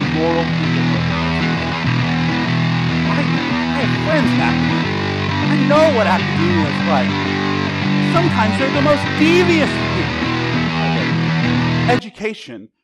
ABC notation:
X:1
M:4/4
L:1/16
Q:1/4=100
K:Em
V:1 name="Distorted electric guitar" clef=bass
[E,,B,,E,]3 [B,,E,] [E,,B,,E,]2 [E,,B,,E,]3 [B,,E,] [E,,B,,E,]2 [E,,B,,E,] [B,,E,]2 [B,,E,] | [E,,B,,E,]3 [B,,E,] [E,,B,,E,]2 [E,,B,,E,]3 [B,,E,] [E,,B,,E,]2 [E,,B,,E,] [B,,E,]2 [B,,E,] | [G,,D,G,]3 [D,G,] [G,,D,G,]2 [G,,D,G,]3 [D,G,] [G,,D,G,]2 [G,,D,G,] [D,G,]2 [D,G,] | [G,,D,G,]3 [D,G,] [G,,D,G,]2 [G,,D,G,]3 [D,G,] [G,,D,G,]2 [G,,D,G,] [D,G,]2 [D,G,] |
[E,,B,,E,]3 [B,,E,] [E,,B,,E,]2 [E,,B,,E,]3 [B,,E,] [E,,B,,E,]2 [E,,B,,E,] [B,,E,]2 [B,,E,] |]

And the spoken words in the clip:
moral people are the most educated. I, I have friends in academia. I know what academia is like. Sometimes they're the most devious people I've ever met. Education